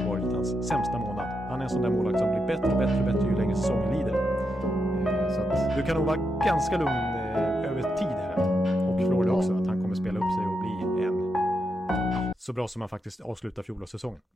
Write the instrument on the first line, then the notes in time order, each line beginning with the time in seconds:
grand piano
Already playing: B1 D#5
0.22 F#3 B3 F#4
0.70 G#5
1.20 F#5
1.71 F#3 B3 F#4
2.14 E5
2.63 C2 D#5
3.14 F#3 G#3 G#4
3.63 C#5
4.13 C5
4.63 F#3 G#3 G#4
5.06 D#5
5.50 C#2 E5
5.97 E3 G#3 G#4
6.41 G#5
6.87 F#5
7.35 E3 G#3 G#4 E5
7.83 D#5
8.37 F#2 C#5
8.98 F#3 A#3 F#4
10.21 A#5
10.81 F#3 A#3 F#4
11.35 G#5
11.89 B1 F#5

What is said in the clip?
varit hans sämsta månad. Han är en sån där målvakt som blir bättre och bättre och bättre ju längre säsongen lider. Eh, så att du kan nog vara ganska lugn eh, över tid här i alla fall. Och Florida Ja. också, att han kommer spela upp sig och bli en, ja, så bra som han faktiskt avslutar fjolårssäsongen.